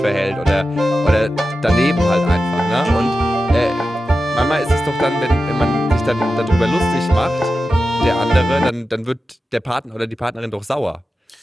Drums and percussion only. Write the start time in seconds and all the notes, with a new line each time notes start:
0.47 bombo low
1.08 bombo low
1.39 bombo rim
1.69 bombo low
1.99 bombo low
2.29 bombo low
2.59 bombo rim
2.89 bombo low
3.20 bombo low
3.50 bombo low
3.80 bombo rim
4.09 bombo low
4.39 bombo low
4.69 bombo low
5.00 bombo rim
5.30 bombo low
5.61 bombo low
5.91 bombo low
6.22 bombo rim
6.52 bombo low
6.81 bombo low
7.11 bombo low
7.42 bombo rim
7.72 bombo low
8.03 bombo low
8.33 bombo low
8.63 bombo rim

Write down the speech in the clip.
verhält oder, oder daneben halt einfach, ne? Und äh, manchmal ist es doch dann, wenn, wenn man sich dann darüber lustig macht, der andere, dann, dann wird der Partner oder die Partnerin doch sauer.